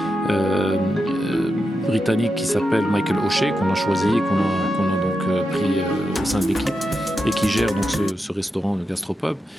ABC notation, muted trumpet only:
X:1
M:4/4
L:1/8
Q:"Swing 16ths" 1/4=118
K:C#dor
V:1 name="Muted trumpet"
G2 z6 | z2 A2 G2 A2 | c6 z2 | z2 e2 c2 B c |]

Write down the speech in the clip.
euh, euh, britannique qui s'appelle Michael O'Shea, qu'on a choisi et qu'on a, qu'on a donc euh, pris au sein de l'équipe et qui gère donc ce, ce, restaurant, le gastropub.